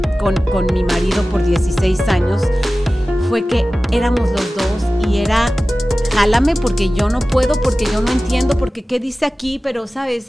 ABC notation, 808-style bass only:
X:1
M:4/4
L:1/16
Q:1/4=138
K:Ebm
V:1 name="808-style bass" clef=bass
E,,,2 E,,, E,,,3 E,,,4 B,,,4 E,,,2 | G,,,2 G,,, G,,3 G,,,4 G,,,3 G,, z2 | B,,,2 B,,, B,,,3 B,,,2 z2 B,,,4 B,,,2 | E,,,2 G,,, E,,,3 E,,,4 E,,,6 |
E,,,2 E,,, E,,,3 E,,,4 B,,,4 E,,,2 |]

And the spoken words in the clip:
con, con mi marido por 16 años, fue que éramos los dos y era jálame porque yo no puedo, porque yo no entiendo, porque qué dice aquí, pero sabes,